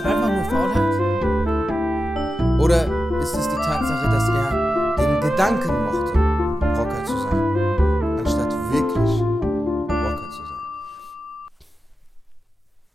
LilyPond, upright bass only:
\new Staff \with { instrumentName = "Upright bass" } { \clef bass \time 7/8 \key d \dorian \tempo 4 = 128 d,4. g,4 d,4 | d,4. b,,4 d,4 | d,4. a,,4 d,4 | d,4. d,4 d,4 |
d,4. g,4 d,4 | d,4. a,,4 d,4 | d,8 r2. | }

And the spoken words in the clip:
einfach nur Faulheit? Oder ist es die Tatsache, dass er den Gedanken mochte, Rocker zu sein, anstatt wirklich Rocker zu sein?